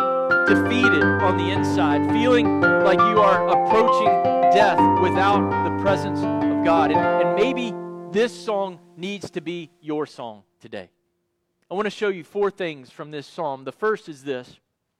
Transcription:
0, 0, Header, 1, 3, 480
1, 0, Start_track
1, 0, Key_signature, -1, "major"
1, 0, Tempo, 360577
1, 628, Time_signature, 12, 3, 24, 8
1, 18525, End_track
2, 0, Start_track
2, 0, Title_t, "Celesta"
2, 0, Program_c, 0, 8
2, 0, Note_on_c, 0, 88, 95
2, 412, Note_on_c, 0, 89, 98
2, 417, Note_off_c, 0, 88, 0
2, 631, Note_on_c, 0, 91, 96
2, 647, Note_off_c, 0, 89, 0
2, 1075, Note_off_c, 0, 91, 0
2, 1111, Note_on_c, 0, 89, 101
2, 1218, Note_off_c, 0, 89, 0
2, 1350, Note_on_c, 0, 91, 100
2, 3209, Note_off_c, 0, 91, 0
2, 3506, Note_on_c, 0, 89, 89
2, 3983, Note_on_c, 0, 86, 94
2, 3996, Note_off_c, 0, 89, 0
2, 4090, Note_off_c, 0, 86, 0
2, 4217, Note_on_c, 0, 84, 91
2, 4694, Note_on_c, 0, 79, 77
2, 4711, Note_off_c, 0, 84, 0
2, 4929, Note_on_c, 0, 81, 91
2, 4942, Note_off_c, 0, 79, 0
2, 5160, Note_on_c, 0, 84, 83
2, 5180, Note_off_c, 0, 81, 0
2, 5403, Note_on_c, 0, 77, 87
2, 5415, Note_off_c, 0, 84, 0
2, 5876, Note_off_c, 0, 77, 0
2, 5892, Note_on_c, 0, 77, 79
2, 6121, Note_on_c, 0, 81, 80
2, 6140, Note_off_c, 0, 77, 0
2, 6362, Note_on_c, 0, 82, 79
2, 6375, Note_off_c, 0, 81, 0
2, 8712, Note_off_c, 0, 82, 0
2, 9243, Note_on_c, 0, 81, 74
2, 15495, Note_off_c, 0, 81, 0
2, 18525, End_track
3, 0, Start_track
3, 0, Title_t, "Kora"
3, 0, Program_c, 1, 46
3, 0, Note_on_c, 1, 53, 76
3, 0, Note_on_c, 1, 60, 74
3, 0, Note_on_c, 1, 65, 73
3, 0, Note_on_c, 1, 67, 70
3, 0, Note_on_c, 1, 69, 60
3, 250, Note_off_c, 1, 65, 0
3, 393, Note_on_c, 1, 65, 61
3, 468, Note_off_c, 1, 69, 0
3, 635, Note_on_c, 1, 43, 91
3, 695, Note_off_c, 1, 53, 0
3, 869, Note_on_c, 1, 74, 62
3, 1101, Note_off_c, 1, 67, 0
3, 1106, Note_on_c, 1, 67, 72
3, 1331, Note_off_c, 1, 43, 0
3, 1347, Note_on_c, 1, 43, 85
3, 1590, Note_on_c, 1, 70, 64
3, 2072, Note_on_c, 1, 50, 90
3, 2314, Note_off_c, 1, 60, 0
3, 2344, Note_off_c, 1, 74, 0
3, 2408, Note_off_c, 1, 65, 0
3, 2539, Note_on_c, 1, 69, 65
3, 2619, Note_off_c, 1, 70, 0
3, 2765, Note_off_c, 1, 50, 0
3, 2781, Note_on_c, 1, 50, 80
3, 2986, Note_off_c, 1, 67, 0
3, 3258, Note_on_c, 1, 67, 65
3, 3487, Note_on_c, 1, 53, 88
3, 3567, Note_off_c, 1, 43, 0
3, 3567, Note_off_c, 1, 50, 0
3, 3729, Note_on_c, 1, 72, 66
3, 3970, Note_on_c, 1, 65, 74
3, 4192, Note_off_c, 1, 53, 0
3, 4208, Note_on_c, 1, 53, 73
3, 4294, Note_off_c, 1, 69, 0
3, 4452, Note_on_c, 1, 69, 62
3, 4933, Note_on_c, 1, 60, 83
3, 5138, Note_off_c, 1, 67, 0
3, 5310, Note_off_c, 1, 72, 0
3, 5403, Note_on_c, 1, 67, 65
3, 5644, Note_off_c, 1, 60, 0
3, 5650, Note_on_c, 1, 60, 76
3, 5984, Note_off_c, 1, 65, 0
3, 6125, Note_on_c, 1, 65, 66
3, 6206, Note_off_c, 1, 69, 0
3, 6364, Note_on_c, 1, 43, 87
3, 6441, Note_off_c, 1, 53, 0
3, 6606, Note_on_c, 1, 74, 66
3, 6848, Note_off_c, 1, 67, 0
3, 6854, Note_on_c, 1, 67, 70
3, 7077, Note_off_c, 1, 43, 0
3, 7093, Note_on_c, 1, 43, 73
3, 7337, Note_on_c, 1, 70, 61
3, 7821, Note_on_c, 1, 50, 81
3, 8046, Note_off_c, 1, 60, 0
3, 8081, Note_off_c, 1, 74, 0
3, 8140, Note_off_c, 1, 65, 0
3, 8291, Note_on_c, 1, 57, 68
3, 8371, Note_off_c, 1, 70, 0
3, 8520, Note_off_c, 1, 50, 0
3, 8536, Note_on_c, 1, 50, 74
3, 8734, Note_off_c, 1, 67, 0
3, 9010, Note_on_c, 1, 67, 65
3, 9250, Note_on_c, 1, 53, 74
3, 9298, Note_on_c, 1, 65, 69
3, 9317, Note_off_c, 1, 43, 0
3, 9317, Note_off_c, 1, 50, 0
3, 9357, Note_on_c, 1, 77, 69
3, 10890, Note_off_c, 1, 67, 0
3, 10950, Note_off_c, 1, 57, 0
3, 15555, Note_off_c, 1, 53, 0
3, 15603, Note_off_c, 1, 65, 0
3, 15662, Note_off_c, 1, 77, 0
3, 18525, End_track
0, 0, End_of_file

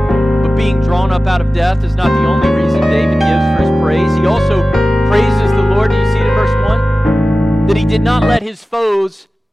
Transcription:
0, 0, Header, 1, 3, 480
1, 0, Start_track
1, 0, Key_signature, -4, "major"
1, 0, Tempo, 773196
1, 68, Time_signature, 6, 3, 24, 8
1, 5205, End_track
2, 0, Start_track
2, 0, Title_t, "Grand piano"
2, 0, Program_c, 0, 0
2, 0, Control_c, 0, 64, 127
2, 0, Note_on_c, 0, 68, 59
2, 0, Note_on_c, 0, 72, 65
2, 0, Note_on_c, 0, 73, 74
2, 54, Note_on_c, 0, 55, 52
2, 56, Note_on_c, 0, 58, 48
2, 61, Note_on_c, 0, 60, 58
2, 77, Control_c, 0, 64, 0
2, 79, Note_off_c, 0, 68, 0
2, 79, Note_off_c, 0, 72, 0
2, 83, Note_off_c, 0, 73, 0
2, 197, Control_c, 0, 64, 127
2, 757, Note_off_c, 0, 55, 0
2, 757, Note_off_c, 0, 58, 0
2, 760, Note_off_c, 0, 60, 0
2, 1260, Note_on_c, 0, 55, 41
2, 1261, Note_on_c, 0, 58, 38
2, 1265, Note_on_c, 0, 60, 46
2, 1276, Note_on_c, 0, 72, 84
2, 1479, Note_off_c, 0, 55, 0
2, 1480, Note_off_c, 0, 58, 0
2, 1482, Note_off_c, 0, 60, 0
2, 1496, Note_on_c, 0, 53, 54
2, 1499, Note_on_c, 0, 56, 48
2, 1500, Note_on_c, 0, 61, 59
2, 1510, Note_on_c, 0, 73, 93
2, 1516, Control_c, 0, 64, 0
2, 1519, Note_off_c, 0, 72, 0
2, 1611, Control_c, 0, 64, 127
2, 1704, Note_on_c, 0, 74, 65
2, 1711, Note_off_c, 0, 73, 0
2, 1748, Note_off_c, 0, 74, 0
2, 1752, Note_on_c, 0, 75, 81
2, 1990, Note_on_c, 0, 79, 99
2, 1997, Note_off_c, 0, 75, 0
2, 2197, Note_off_c, 0, 53, 0
2, 2198, Note_off_c, 0, 56, 0
2, 2199, Note_off_c, 0, 61, 0
2, 2218, Note_on_c, 0, 53, 41
2, 2223, Note_on_c, 0, 55, 46
2, 2227, Note_on_c, 0, 61, 51
2, 2237, Control_c, 0, 64, 0
2, 2349, Control_c, 0, 64, 127
2, 2444, Note_off_c, 0, 79, 0
2, 2462, Note_on_c, 0, 72, 64
2, 2709, Note_on_c, 0, 73, 69
2, 2712, Note_off_c, 0, 72, 0
2, 2918, Note_off_c, 0, 53, 0
2, 2920, Note_off_c, 0, 55, 0
2, 2922, Note_off_c, 0, 61, 0
2, 2935, Note_on_c, 0, 67, 54
2, 2938, Note_on_c, 0, 58, 43
2, 2943, Note_on_c, 0, 60, 55
2, 2944, Note_on_c, 0, 70, 85
2, 2955, Note_off_c, 0, 73, 0
2, 2956, Control_c, 0, 64, 0
2, 3082, Control_c, 0, 64, 127
2, 3179, Note_on_c, 0, 68, 75
2, 3193, Note_off_c, 0, 70, 0
2, 3224, Note_off_c, 0, 68, 0
2, 3370, Note_off_c, 0, 67, 0
2, 3380, Note_on_c, 0, 67, 57
2, 3425, Note_off_c, 0, 67, 0
2, 3427, Note_on_c, 0, 68, 68
2, 3664, Note_on_c, 0, 70, 76
2, 3674, Note_off_c, 0, 68, 0
2, 3848, Note_off_c, 0, 70, 0
2, 3853, Note_on_c, 0, 71, 56
2, 3900, Note_on_c, 0, 72, 64
2, 3902, Note_off_c, 0, 71, 0
2, 4356, Note_off_c, 0, 58, 0
2, 4358, Note_off_c, 0, 72, 0
2, 4359, Note_off_c, 0, 60, 0
2, 4375, Note_on_c, 0, 51, 56
2, 4376, Note_on_c, 0, 57, 46
2, 4382, Note_on_c, 0, 61, 53
2, 4394, Control_c, 0, 64, 0
2, 4489, Control_c, 0, 64, 127
2, 5075, Note_off_c, 0, 51, 0
2, 5075, Note_off_c, 0, 57, 0
2, 5078, Note_off_c, 0, 61, 0
2, 5098, Note_on_c, 0, 51, 46
2, 5102, Note_on_c, 0, 57, 38
2, 5103, Note_on_c, 0, 61, 47
2, 5103, Note_on_c, 0, 75, 73
2, 5205, Note_off_c, 0, 51, 0
2, 5205, Note_off_c, 0, 57, 0
2, 5205, Note_off_c, 0, 61, 0
2, 5205, Note_off_c, 0, 75, 0
2, 5205, End_track
3, 0, Start_track
3, 0, Title_t, "Fingered electric bass"
3, 0, Program_c, 1, 33
3, 65, Note_on_c, 1, 32, 88
3, 1241, Note_off_c, 1, 32, 0
3, 1269, Note_on_c, 1, 38, 76
3, 1490, Note_off_c, 1, 38, 0
3, 1510, Note_on_c, 1, 39, 96
3, 2204, Note_off_c, 1, 39, 0
3, 2228, Note_on_c, 1, 39, 97
3, 2683, Note_off_c, 1, 39, 0
3, 2709, Note_on_c, 1, 31, 78
3, 2929, Note_off_c, 1, 31, 0
3, 2946, Note_on_c, 1, 32, 89
3, 4121, Note_off_c, 1, 32, 0
3, 4148, Note_on_c, 1, 32, 83
3, 4368, Note_off_c, 1, 32, 0
3, 4386, Note_on_c, 1, 33, 92
3, 5205, Note_off_c, 1, 33, 0
3, 5205, End_track
0, 0, End_of_file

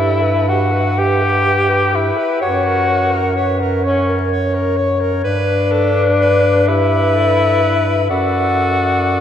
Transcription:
0, 0, Header, 1, 5, 480
1, 0, Start_track
1, 0, Tempo, 985222
1, 715, Tempo, 949367
1, 1194, Time_signature, 6, 3, 24, 8
1, 4629, End_track
2, 0, Start_track
2, 0, Title_t, "Alto saxophone"
2, 0, Program_c, 0, 65
2, 0, Note_on_c, 0, 67, 63
2, 107, Note_on_c, 0, 71, 56
2, 115, Note_off_c, 0, 67, 0
2, 230, Note_off_c, 0, 71, 0
2, 233, Note_on_c, 0, 67, 60
2, 350, Note_on_c, 0, 71, 57
2, 357, Note_off_c, 0, 67, 0
2, 477, Note_on_c, 0, 67, 62
2, 484, Note_off_c, 0, 71, 0
2, 592, Note_on_c, 0, 71, 57
2, 600, Note_off_c, 0, 67, 0
2, 704, Note_off_c, 0, 71, 0
2, 707, Note_on_c, 0, 67, 61
2, 829, Note_on_c, 0, 71, 58
2, 836, Note_off_c, 0, 67, 0
2, 953, Note_on_c, 0, 67, 61
2, 961, Note_off_c, 0, 71, 0
2, 1071, Note_on_c, 0, 71, 60
2, 1079, Note_off_c, 0, 67, 0
2, 1188, Note_off_c, 0, 71, 0
2, 1191, Note_on_c, 0, 73, 67
2, 1311, Note_on_c, 0, 70, 58
2, 1318, Note_off_c, 0, 73, 0
2, 1430, Note_on_c, 0, 73, 67
2, 1437, Note_off_c, 0, 70, 0
2, 1547, Note_on_c, 0, 70, 60
2, 1555, Note_off_c, 0, 73, 0
2, 1666, Note_off_c, 0, 70, 0
2, 1669, Note_on_c, 0, 73, 64
2, 1794, Note_on_c, 0, 70, 60
2, 1802, Note_off_c, 0, 73, 0
2, 1913, Note_on_c, 0, 73, 66
2, 1921, Note_off_c, 0, 70, 0
2, 2037, Note_on_c, 0, 70, 59
2, 2044, Note_off_c, 0, 73, 0
2, 2150, Note_off_c, 0, 70, 0
2, 2153, Note_on_c, 0, 73, 64
2, 2272, Note_on_c, 0, 70, 56
2, 2280, Note_off_c, 0, 73, 0
2, 2383, Note_on_c, 0, 73, 61
2, 2390, Note_off_c, 0, 70, 0
2, 2503, Note_on_c, 0, 70, 61
2, 2511, Note_off_c, 0, 73, 0
2, 2617, Note_off_c, 0, 70, 0
2, 2620, Note_on_c, 0, 71, 76
2, 2865, Note_on_c, 0, 69, 74
2, 2872, Note_off_c, 0, 71, 0
2, 3037, Note_off_c, 0, 69, 0
2, 3109, Note_on_c, 0, 71, 74
2, 3345, Note_off_c, 0, 71, 0
2, 3350, Note_on_c, 0, 71, 72
2, 4053, Note_off_c, 0, 71, 0
2, 4068, Note_on_c, 0, 74, 72
2, 4629, Note_off_c, 0, 74, 0
2, 4629, End_track
3, 0, Start_track
3, 0, Title_t, "Clarinet"
3, 0, Program_c, 1, 71
3, 0, Note_on_c, 1, 69, 76
3, 346, Note_off_c, 1, 69, 0
3, 481, Note_on_c, 1, 71, 81
3, 1192, Note_on_c, 1, 73, 83
3, 1199, Note_off_c, 1, 71, 0
3, 1429, Note_off_c, 1, 73, 0
3, 1432, Note_on_c, 1, 70, 74
3, 1674, Note_on_c, 1, 71, 71
3, 1682, Note_off_c, 1, 70, 0
3, 1920, Note_on_c, 1, 73, 84
3, 1927, Note_off_c, 1, 71, 0
3, 2626, Note_off_c, 1, 73, 0
3, 2629, Note_on_c, 1, 71, 88
3, 3351, Note_on_c, 1, 67, 73
3, 3359, Note_off_c, 1, 71, 0
3, 3588, Note_on_c, 1, 69, 79
3, 3595, Note_off_c, 1, 67, 0
3, 3829, Note_on_c, 1, 71, 77
3, 3837, Note_off_c, 1, 69, 0
3, 4067, Note_off_c, 1, 71, 0
3, 4070, Note_on_c, 1, 69, 83
3, 4629, Note_off_c, 1, 69, 0
3, 4629, End_track
4, 0, Start_track
4, 0, Title_t, "Tenor saxophone"
4, 0, Program_c, 2, 66
4, 0, Note_on_c, 2, 64, 95
4, 237, Note_on_c, 2, 66, 102
4, 244, Note_off_c, 2, 64, 0
4, 481, Note_on_c, 2, 67, 104
4, 489, Note_off_c, 2, 66, 0
4, 959, Note_on_c, 2, 64, 95
4, 967, Note_off_c, 2, 67, 0
4, 1193, Note_off_c, 2, 64, 0
4, 1196, Note_on_c, 2, 66, 106
4, 1767, Note_off_c, 2, 66, 0
4, 1918, Note_on_c, 2, 61, 83
4, 2138, Note_off_c, 2, 61, 0
4, 2624, Note_on_c, 2, 62, 105
4, 3350, Note_on_c, 2, 64, 113
4, 3358, Note_off_c, 2, 62, 0
4, 4065, Note_off_c, 2, 64, 0
4, 4068, Note_on_c, 2, 66, 102
4, 4629, Note_off_c, 2, 66, 0
4, 4629, End_track
5, 0, Start_track
5, 0, Title_t, "Bass clarinet"
5, 0, Program_c, 3, 71
5, 0, Note_on_c, 3, 43, 72
5, 1040, Note_off_c, 3, 43, 0
5, 1195, Note_on_c, 3, 42, 73
5, 2603, Note_off_c, 3, 42, 0
5, 2624, Note_on_c, 3, 43, 74
5, 4047, Note_off_c, 3, 43, 0
5, 4069, Note_on_c, 3, 42, 73
5, 4629, Note_off_c, 3, 42, 0
5, 4629, End_track
0, 0, End_of_file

